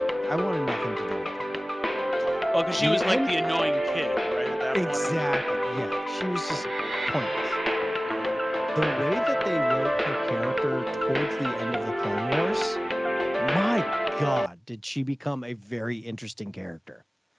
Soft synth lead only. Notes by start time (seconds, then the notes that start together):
Already playing: C5
0.09 B4
0.38 A4
1.84 C5
2.42 E5
3.00 F5
3.59 D5
4.02 C5
4.17 A4
4.75 B4
7.67 A4
8.25 C5
8.69 D5
9.12 E5
9.41 E5
9.85 D5
10.29 C5
10.58 A4
12.33 A4
12.91 C5
13.35 D5
13.78 E5
14.07 D5